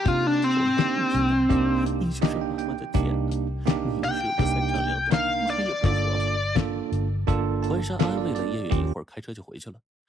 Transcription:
0.05 C3 A#3 D4 D#4 F4 G4, kick, closed hi-hat
0.27 D4
0.42 C4, closed hi-hat
0.77 A#3 D4 D#4 G4, snare, closed hi-hat
1.14 C2, closed hi-hat
1.49 C2 A#3 D4 D#4 G4, kick, closed hi-hat
1.86 closed hi-hat
2.21 A#3 D4 D#4 G4 D#5, snare, closed hi-hat
2.41 G5
2.58 G5, closed hi-hat
2.94 C2 A#3 D4 D#4 G4, kick, closed hi-hat
3.31 closed hi-hat
3.66 A#3 D4 D#4 G4, snare, closed hi-hat
4.04 G5, closed hi-hat
4.38 C2 A#3 D4 D#4 G4, kick, closed hi-hat
4.75 closed hi-hat
5.10 A#3 D4 D#4 A#4 F5, snare, closed hi-hat
5.47 D5, closed hi-hat
5.83 G1 A#3 D4 F4 A4 D5, kick, closed hi-hat
6.20 closed hi-hat
6.55 A#3 D4 F4 A4, kick, snare, closed hi-hat
6.92 G1, closed hi-hat
7.27 G1 A#3 D4 F4 A4, kick, closed hi-hat
7.63 A5, closed hi-hat
7.99 A#3 D4 F4 A4 F5, snare, closed hi-hat
8.18 D5
8.35 D5, closed hi-hat
8.70 D#2 A#3 C#4 F4 G4, kick, closed hi-hat

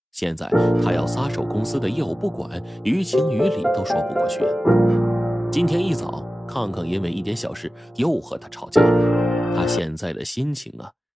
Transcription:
0.52 A#1 A#2 D4 A4 A#4
3.13 G4 C5
3.39 A4 D5
3.64 C5 F5
3.90 D5 G5
4.16 C5 F5
4.41 A4 D5
4.65 A#1 A#2 G3 F4 A#4
8.76 A#1 A#2 F3 A#3 D4 A4 A#4 C5

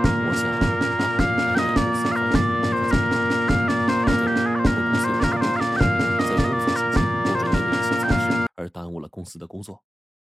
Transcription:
Already playing: A#2 A#3
0.04 A#4, concert bass drum, snare
0.32 snare
0.52 snare
0.61 concert bass drum, snare
0.81 snare
0.99 snare
1.09 snare
1.19 F5, concert bass drum, snare
1.38 snare
1.48 snare
1.55 D#5 G5, snare
1.66 snare
1.76 D5, concert bass drum, snare
1.95 snare
2.05 snare
2.12 F5
2.16 A#4
2.34 D5, concert bass drum, snare
2.63 snare
2.73 C5
2.83 snare
2.91 A#4, concert bass drum, snare
3.11 snare
3.21 snare
3.30 snare
3.40 snare
3.49 F5, concert bass drum, snare
3.68 D5, snare
3.88 C5, snare
3.98 snare
4.04 A#4 D5, concert bass drum, snare
4.26 G4, snare
4.36 snare
4.46 G#4
4.55 C5 D5
4.65 A#4, concert bass drum, snare
4.93 snare
5.04 C5
5.13 snare
5.20 A#4 D5, concert bass drum, snare
5.32 F5
5.37 D5
5.41 C5, snare
5.52 snare
5.56 D5 F5
5.61 snare
5.71 snare
5.76 F5 G5
5.81 concert bass drum, snare
5.99 snare
6.10 snare
6.19 D#5, snare
6.29 snare
6.38 D5, concert bass drum, snare
6.44 D#5
6.53 D5
6.58 snare
6.68 snare
6.76 A#4
6.96 D5, concert bass drum, snare
7.25 snare
7.35 C5
7.43 C5 D5, snare
7.53 A#4, concert bass drum, snare
7.72 snare
7.82 snare
7.91 snare
8.01 G5, snare
8.10 F5, concert bass drum, snare
8.30 snare
8.39 snare

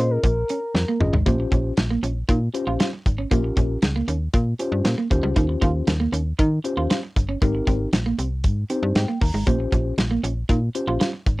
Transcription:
Already playing: A#2 C#4 F4 G#4 C5 D#5
0.11 A#4
0.23 A#1, kick, closed hi-hat
0.49 C#4, closed hi-hat
0.75 F2, snare
0.88 A#3
1.00 G1 C#4 F4 G#4 D#5, muted clean electric guitar stroke, mid tom
1.13 G#1 G#3, floor tom
1.26 A#1 A#3 C#4 F4 G4 C5, kick, closed hi-hat
1.40 muted clean electric guitar stroke
1.52 A#1 C#4, kick, closed hi-hat
1.77 A#1, muted clean electric guitar stroke, snare, closed hi-hat
1.91 A#3
2.03 A#1 C#4, closed hi-hat
2.29 A#2 D#4, kick, closed hi-hat
2.54 C#4 F4 G4 C5, muted clean electric guitar stroke, closed hi-hat
2.67 A#1 F4
2.80 F4, snare, closed hi-hat
2.93 muted clean electric guitar stroke
3.06 G#1, kick, closed hi-hat
3.18 C#4
3.31 A#1 A#3 C#4 F4 G4 A#4, kick, closed hi-hat
3.44 muted clean electric guitar stroke
3.57 A#1 C#4, kick, closed hi-hat
3.82 C#2, muted clean electric guitar stroke, snare, closed hi-hat
3.96 A#3
4.08 D#2 C#4, closed hi-hat
4.33 A#2, kick, closed hi-hat
4.59 C#4 F4 G4 C5, closed hi-hat
4.72 G2
4.85 A#2, snare, closed hi-hat
4.98 A#3
5.10 D#2 C#4 F4 G4 C5, muted clean electric guitar stroke, kick, closed hi-hat
5.23 C#2 G3
5.36 D#2 D#4, kick, closed hi-hat
5.49 muted clean electric guitar stroke
5.61 D#2 F4, kick, closed hi-hat
5.87 D#2, muted clean electric guitar stroke, snare, closed hi-hat
6.00 A#3
6.12 D#2 C#4, closed hi-hat
6.39 D#3 D#4, kick, closed hi-hat
6.64 C#4 F4 G4 C5, muted clean electric guitar stroke, closed hi-hat
6.77 D#2 F4
6.90 F4, snare, closed hi-hat
7.03 muted clean electric guitar stroke
7.16 G1, kick, closed hi-hat
7.29 C#4
7.42 G#1 G#3 C4 D#4 G4 A#4, kick, closed hi-hat
7.55 muted clean electric guitar stroke
7.67 G#1 C4, kick, closed hi-hat
7.93 A#1, muted clean electric guitar stroke, snare, closed hi-hat
8.06 A#3
8.18 C2 C4, closed hi-hat
8.44 G#2, kick, closed hi-hat
8.70 C4 D#4 G4 C5, closed hi-hat
8.83 G2
8.95 G#2 G5, snare, closed hi-hat
9.08 A#3
9.21 D#2 A#5, muted clean electric guitar stroke, kick, open hi-hat
9.34 G#1 G#3
9.46 A#1 A#3 C#4 F4 G4 C5, kick, closed hi-hat
9.60 muted clean electric guitar stroke
9.72 A#1 C#4, kick, closed hi-hat
9.98 A#1, muted clean electric guitar stroke, snare, closed hi-hat
10.11 A#3
10.23 A#1 C#4, closed hi-hat
10.49 A#2 D#4, kick, closed hi-hat
10.75 C#4 F4 G4 C5, muted clean electric guitar stroke, closed hi-hat
10.87 A#1 F4
11.00 F4, snare, closed hi-hat
11.13 muted clean electric guitar stroke
11.26 G#1, kick, closed hi-hat

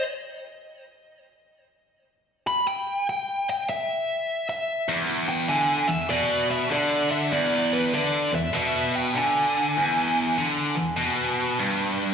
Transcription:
2.47 B5
2.67 G5
3.09 G5
3.50 G5
3.69 E5
4.49 E5
4.89 E2
5.29 G5
5.49 D3 G#5
5.88 E2 E5
6.10 B2 D5
6.51 E5
6.70 D3 D5
7.11 E5
7.32 E2 D5
7.73 B4
7.93 D3 D5
8.32 E2 E5
8.53 B2 E5
8.96 G5
9.15 D3 G#5
9.77 E2
10.38 D3
10.76 E2
10.97 B2
11.59 G2

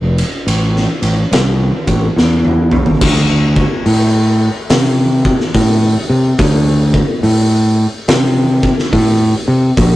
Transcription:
Already playing: F1
0.18 ride
0.47 A1, ride
0.76 snare
1.02 A1, ride
1.31 C2, snare, ride
1.87 A1, kick, ride
2.16 E2, snare
2.45 high tom
2.71 mid tom
2.86 floor tom
3.01 D2, kick, crash
3.56 kick
3.86 A2, open hi-hat
4.70 C3, snare, open hi-hat
5.25 kick
5.41 snare
5.54 A2, kick, open hi-hat
6.10 C3
6.38 D2, kick, open hi-hat
6.94 kick
7.23 A2, open hi-hat
8.08 C3, snare, open hi-hat
8.63 kick
8.79 snare
8.93 A2, kick, open hi-hat
9.48 C3
9.77 A#1, kick, open hi-hat

